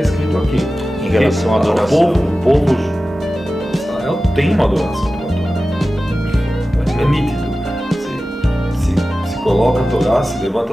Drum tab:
HH |x-xxxxx-x-xxxxxx|xxxxxxxxxxxxxxxx|x-xxxxx-x-xxxxxx|xxxxxxxxxxxxxxxx|
SD |----o-------o---|---oo-------o---|--o-o-o-----o---|--o-o-o-----o---|
BD |o--o------------|o--o------------|o--o--o---------|o--o------------|

HH |x-xxxxx-x-xxxxxx|
SD |--o-o------oo---|
BD |o--o------------|